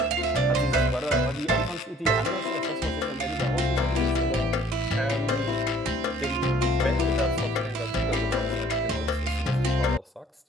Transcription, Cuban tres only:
0.00 0.10 E5 medium
0.11 0.23 F5 loud
0.23 0.35 E5 medium
0.36 0.54 D5 medium
0.55 0.72 C5 loud
0.73 0.86 B4 loud
0.73 0.85 C5 medium
0.73 0.85 E5 medium
1.11 1.23 B4 loud
1.11 1.24 C5 medium
1.11 1.24 E5 medium
1.48 1.61 A4 medium
1.48 1.61 C5 medium
1.48 1.61 E5 medium
2.06 2.18 A4 medium
2.06 2.18 C5 loud
2.06 2.18 E5 loud
2.25 2.62 C4 medium
2.63 2.81 E4 medium
2.82 3.19 C4 medium
3.20 3.57 F4 medium
3.58 3.95 C4 loud
3.96 4.14 G4 medium
4.15 4.33 E4 medium
4.34 4.71 G4 medium
4.72 5.08 E4 medium
5.10 5.28 G4 medium
5.28 5.65 C4 medium
5.67 5.85 E4 medium
5.86 6.22 C4 loud
6.24 6.60 F4 medium
6.62 6.98 C4 medium
7.00 7.18 G4 medium
7.19 7.37 E4 medium
7.38 7.74 G4 medium
7.75 8.12 E4 medium
8.13 8.31 G4 medium
8.32 8.69 C4 medium
8.70 8.88 E4 medium
8.89 9.26 C4 loud
9.26 9.63 F4 medium
9.65 9.98 C4 loud

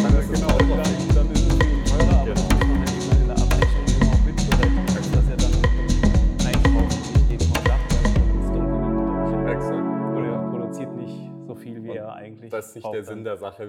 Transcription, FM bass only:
0.09 0.43 F#1 loud
0.48 0.57 F#1 loud
1.35 1.81 F#1 loud
1.86 1.96 F#1 loud
2.00 2.08 F#1 loud
2.11 2.44 F#1 loud
2.50 2.58 F#1 loud
3.37 3.83 F#1 loud
3.87 3.98 F#1 loud
4.01 4.09 F#1 loud
4.13 4.46 E1 medium
4.52 4.60 E1 loud
5.38 5.84 E1 medium
5.89 5.99 E1 loud
6.03 6.11 E1 loud
6.14 6.48 E1 loud
6.54 6.62 E1 loud
7.40 7.51 E2 medium
7.90 8.06 D1 medium
8.05 8.13 G#1 medium
8.16 9.63 F#1 medium

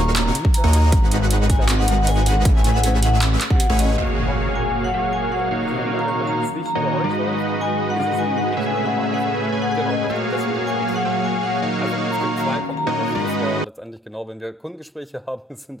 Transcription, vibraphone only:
0.16 0.26 A#5 loud
0.54 0.96 A#5 loud
1.50 1.60 G#5 loud
1.79 2.05 F#5 medium
2.07 2.17 G#5 loud
2.26 2.36 F#5 medium
2.55 2.61 G#5 loud
2.64 2.71 G#5 medium
2.74 2.84 F#5 medium
3.03 3.13 F#5 loud
3.51 3.57 F#5 medium
3.60 3.66 F#5 medium
3.79 3.98 D#5 medium
4.56 4.66 G#5 medium
4.84 5.11 F#5 medium
5.13 5.23 G#5 medium
5.32 5.42 F#5 medium
5.99 6.06 A#5 medium
6.08 6.19 C#6 medium
6.27 6.38 A#5 medium
6.66 7.08 A#5 medium
7.61 7.72 G#5 medium
7.90 8.17 F#5 medium
8.19 8.29 G#5 medium
8.38 8.48 F#5 medium
8.66 8.72 G#5 medium
8.76 8.82 G#5 medium
8.86 8.96 F#5 medium
9.14 9.24 F#5 medium
9.62 9.68 F#5 medium
9.71 9.78 F#5 medium
9.91 10.13 D#5 medium
10.67 10.77 G#5 medium
10.96 11.22 F#5 medium
11.24 11.35 G#5 medium
11.43 11.54 F#5 medium
12.11 12.18 A#5 medium
12.20 12.30 C#6 medium
12.39 12.49 A#5 medium
12.77 13.19 A#5 medium

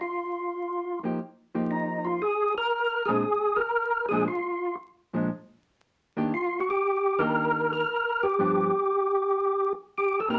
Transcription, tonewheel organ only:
0.01 0.99 F4 medium
1.71 2.07 D#4 medium
2.05 2.22 F4 medium
2.22 2.54 G#4 loud
2.58 3.10 A#4 loud
3.06 3.60 G#4 medium
3.56 4.06 A#4 loud
4.09 4.25 G#4 medium
4.28 4.75 F4 medium
6.34 6.60 F4 medium
6.60 6.69 F#4 medium
6.70 7.22 G4 medium
7.19 7.72 A#4 medium
7.73 8.25 A#4 medium
8.23 9.73 G4 medium
9.98 10.20 G4 medium
10.20 10.28 A4 medium
10.30 10.38 A#4 medium

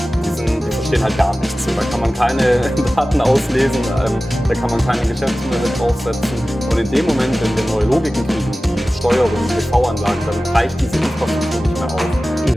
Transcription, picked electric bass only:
0.00 0.66 D#2 loud
0.71 0.89 C2 medium
0.95 1.86 C2 loud
1.91 3.19 C2 loud
3.25 4.75 A#1 loud
4.79 5.70 C2 loud
5.75 7.03 C2 loud
7.09 7.91 A#1 loud
7.91 8.47 C2 medium
8.64 9.55 F1 loud
9.59 10.87 F1 medium
10.93 12.23 D#2 medium
12.23 12.41 D#2 medium
12.47 12.54 F1 loud

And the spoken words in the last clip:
die, sind, die verstehen halt gar nichts. So, da kann man keine Daten auslesen, ähm, da kann man keine Geschäftsmodelle draufsetzen. Und in dem Moment, wenn wir neue Logiken kriegen, wie Steuerung, PV-Anlagen, dann reicht diese Infrastruktur nicht mehr aus. Mhm.